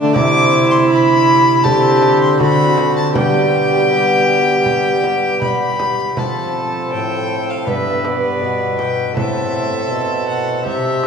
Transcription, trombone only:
0, 0, Header, 1, 2, 480
1, 0, Start_track
1, 0, Key_signature, 1, "major"
1, 0, Tempo, 750000
1, 99, Time_signature, 4, 2, 24, 8
1, 7084, End_track
2, 0, Start_track
2, 0, Title_t, "Trombone"
2, 0, Program_c, 0, 57
2, 0, Note_on_c, 0, 57, 71
2, 101, Note_on_c, 0, 60, 78
2, 110, Note_off_c, 0, 57, 0
2, 877, Note_off_c, 0, 60, 0
2, 1063, Note_on_c, 0, 60, 81
2, 1513, Note_off_c, 0, 60, 0
2, 1534, Note_on_c, 0, 60, 75
2, 2015, Note_on_c, 0, 59, 73
2, 2025, Note_off_c, 0, 60, 0
2, 3743, Note_off_c, 0, 59, 0
2, 3950, Note_on_c, 0, 60, 60
2, 4911, Note_on_c, 0, 59, 63
2, 4921, Note_off_c, 0, 60, 0
2, 5859, Note_off_c, 0, 59, 0
2, 5863, Note_on_c, 0, 60, 56
2, 6802, Note_off_c, 0, 60, 0
2, 6823, Note_on_c, 0, 60, 71
2, 7084, Note_off_c, 0, 60, 0
2, 7084, End_track
0, 0, End_of_file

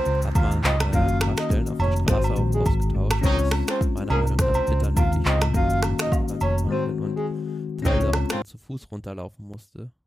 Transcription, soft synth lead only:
0, 0, Header, 1, 2, 480
1, 0, Start_track
1, 0, Key_signature, -5, "major"
1, 0, Tempo, 576923
1, 772, Time_signature, 4, 2, 24, 8
1, 7005, End_track
2, 0, Start_track
2, 0, Title_t, "Soft synth lead"
2, 0, Program_c, 0, 80
2, 0, Note_on_c, 0, 72, 117
2, 166, Note_off_c, 0, 72, 0
2, 301, Note_on_c, 0, 77, 80
2, 409, Note_off_c, 0, 77, 0
2, 543, Note_on_c, 0, 75, 78
2, 651, Note_off_c, 0, 75, 0
2, 780, Note_on_c, 0, 77, 111
2, 981, Note_off_c, 0, 77, 0
2, 1154, Note_on_c, 0, 75, 76
2, 1242, Note_off_c, 0, 75, 0
2, 1504, Note_on_c, 0, 73, 88
2, 1611, Note_off_c, 0, 73, 0
2, 1738, Note_on_c, 0, 72, 92
2, 1848, Note_off_c, 0, 72, 0
2, 2110, Note_on_c, 0, 68, 79
2, 2199, Note_off_c, 0, 68, 0
2, 2697, Note_on_c, 0, 73, 106
2, 2899, Note_off_c, 0, 73, 0
2, 3071, Note_on_c, 0, 72, 86
2, 3160, Note_off_c, 0, 72, 0
2, 3420, Note_on_c, 0, 70, 77
2, 3529, Note_off_c, 0, 70, 0
2, 3660, Note_on_c, 0, 72, 114
2, 4006, Note_off_c, 0, 72, 0
2, 4140, Note_on_c, 0, 77, 81
2, 4249, Note_off_c, 0, 77, 0
2, 4382, Note_on_c, 0, 75, 79
2, 4490, Note_off_c, 0, 75, 0
2, 4622, Note_on_c, 0, 77, 110
2, 4822, Note_off_c, 0, 77, 0
2, 4997, Note_on_c, 0, 75, 77
2, 5083, Note_off_c, 0, 75, 0
2, 5340, Note_on_c, 0, 73, 86
2, 5449, Note_off_c, 0, 73, 0
2, 5582, Note_on_c, 0, 72, 95
2, 5690, Note_off_c, 0, 72, 0
2, 5956, Note_on_c, 0, 68, 78
2, 6043, Note_off_c, 0, 68, 0
2, 6542, Note_on_c, 0, 73, 109
2, 6742, Note_off_c, 0, 73, 0
2, 6914, Note_on_c, 0, 72, 81
2, 7002, Note_off_c, 0, 72, 0
2, 7005, End_track
0, 0, End_of_file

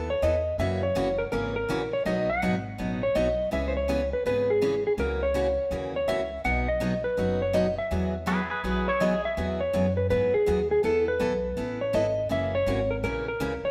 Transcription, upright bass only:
0, 0, Header, 1, 3, 480
1, 0, Start_track
1, 0, Key_signature, 4, "major"
1, 0, Tempo, 365854
1, 779, Time_signature, 4, 2, 24, 8
1, 17976, End_track
2, 0, Start_track
2, 0, Title_t, "Upright bass"
2, 0, Program_c, 0, 32
2, 0, Note_on_c, 0, 39, 83
2, 225, Note_off_c, 0, 39, 0
2, 293, Note_on_c, 0, 40, 76
2, 703, Note_off_c, 0, 40, 0
2, 764, Note_on_c, 0, 42, 84
2, 1154, Note_off_c, 0, 42, 0
2, 1256, Note_on_c, 0, 30, 83
2, 1665, Note_off_c, 0, 30, 0
2, 1736, Note_on_c, 0, 32, 83
2, 2145, Note_off_c, 0, 32, 0
2, 2225, Note_on_c, 0, 34, 77
2, 2630, Note_off_c, 0, 34, 0
2, 2697, Note_on_c, 0, 35, 88
2, 3081, Note_off_c, 0, 35, 0
2, 3183, Note_on_c, 0, 32, 83
2, 3588, Note_off_c, 0, 32, 0
2, 3659, Note_on_c, 0, 33, 84
2, 4066, Note_off_c, 0, 33, 0
2, 4141, Note_on_c, 0, 35, 77
2, 4547, Note_off_c, 0, 35, 0
2, 4628, Note_on_c, 0, 37, 86
2, 5391, Note_off_c, 0, 37, 0
2, 5582, Note_on_c, 0, 32, 80
2, 6348, Note_off_c, 0, 32, 0
2, 6525, Note_on_c, 0, 37, 89
2, 7298, Note_off_c, 0, 37, 0
2, 7487, Note_on_c, 0, 39, 83
2, 7899, Note_off_c, 0, 39, 0
2, 7969, Note_on_c, 0, 37, 73
2, 8381, Note_off_c, 0, 37, 0
2, 8459, Note_on_c, 0, 35, 87
2, 9226, Note_off_c, 0, 35, 0
2, 9415, Note_on_c, 0, 30, 86
2, 10184, Note_off_c, 0, 30, 0
2, 10379, Note_on_c, 0, 40, 81
2, 11147, Note_off_c, 0, 40, 0
2, 11330, Note_on_c, 0, 35, 85
2, 12101, Note_off_c, 0, 35, 0
2, 12297, Note_on_c, 0, 40, 82
2, 12764, Note_off_c, 0, 40, 0
2, 12780, Note_on_c, 0, 42, 96
2, 13246, Note_off_c, 0, 42, 0
2, 13268, Note_on_c, 0, 44, 88
2, 13549, Note_off_c, 0, 44, 0
2, 13744, Note_on_c, 0, 39, 90
2, 14208, Note_off_c, 0, 39, 0
2, 14220, Note_on_c, 0, 40, 79
2, 14686, Note_off_c, 0, 40, 0
2, 14704, Note_on_c, 0, 35, 96
2, 15168, Note_off_c, 0, 35, 0
2, 15178, Note_on_c, 0, 33, 82
2, 15646, Note_off_c, 0, 33, 0
2, 15663, Note_on_c, 0, 32, 82
2, 16129, Note_off_c, 0, 32, 0
2, 16135, Note_on_c, 0, 30, 83
2, 16605, Note_off_c, 0, 30, 0
2, 16615, Note_on_c, 0, 32, 95
2, 17085, Note_off_c, 0, 32, 0
2, 17095, Note_on_c, 0, 34, 82
2, 17565, Note_off_c, 0, 34, 0
2, 17580, Note_on_c, 0, 37, 88
2, 17868, Note_off_c, 0, 37, 0
2, 17976, End_track
3, 0, Start_track
3, 0, Title_t, "Muted upright bass strokes"
3, 13568, Note_on_c, 9, 29, 41
3, 13699, Note_off_c, 9, 29, 0
3, 17881, Note_on_c, 9, 29, 40
3, 17976, Note_off_c, 9, 29, 0
3, 17976, End_track
0, 0, End_of_file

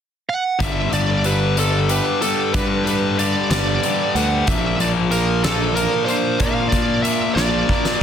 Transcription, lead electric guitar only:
0, 0, Header, 1, 2, 480
1, 0, Start_track
1, 0, Tempo, 645161
1, 445, Time_signature, 6, 3, 24, 8
1, 5972, End_track
2, 0, Start_track
2, 0, Title_t, "Lead electric guitar"
2, 0, Program_c, 0, 29
2, 218, Note_on_c, 0, 78, 93
2, 459, Note_off_c, 0, 78, 0
2, 459, Note_on_c, 0, 76, 78
2, 691, Note_off_c, 0, 76, 0
2, 694, Note_on_c, 0, 74, 80
2, 933, Note_on_c, 0, 71, 84
2, 937, Note_off_c, 0, 74, 0
2, 1177, Note_off_c, 0, 71, 0
2, 1184, Note_on_c, 0, 69, 74
2, 1416, Note_off_c, 0, 69, 0
2, 1419, Note_on_c, 0, 71, 85
2, 1637, Note_off_c, 0, 71, 0
2, 1651, Note_on_c, 0, 69, 80
2, 1885, Note_off_c, 0, 69, 0
2, 1888, Note_on_c, 0, 71, 77
2, 2111, Note_off_c, 0, 71, 0
2, 2120, Note_on_c, 0, 71, 79
2, 2347, Note_off_c, 0, 71, 0
2, 2373, Note_on_c, 0, 74, 83
2, 2594, Note_off_c, 0, 74, 0
2, 2610, Note_on_c, 0, 74, 77
2, 3090, Note_on_c, 0, 78, 86
2, 3103, Note_off_c, 0, 74, 0
2, 3330, Note_on_c, 0, 76, 82
2, 3336, Note_off_c, 0, 78, 0
2, 3573, Note_off_c, 0, 76, 0
2, 3576, Note_on_c, 0, 74, 85
2, 3639, Note_off_c, 0, 74, 0
2, 3802, Note_on_c, 0, 70, 77
2, 4027, Note_off_c, 0, 70, 0
2, 4045, Note_on_c, 0, 69, 68
2, 4277, Note_off_c, 0, 69, 0
2, 4280, Note_on_c, 0, 70, 78
2, 4500, Note_off_c, 0, 70, 0
2, 4503, Note_on_c, 0, 72, 81
2, 4760, Note_on_c, 0, 77, 76
2, 4762, Note_off_c, 0, 72, 0
2, 4973, Note_off_c, 0, 77, 0
2, 4976, Note_on_c, 0, 74, 79
2, 5225, Note_off_c, 0, 74, 0
2, 5227, Note_on_c, 0, 76, 84
2, 5464, Note_off_c, 0, 76, 0
2, 5467, Note_on_c, 0, 74, 67
2, 5972, Note_off_c, 0, 74, 0
2, 5972, End_track
0, 0, End_of_file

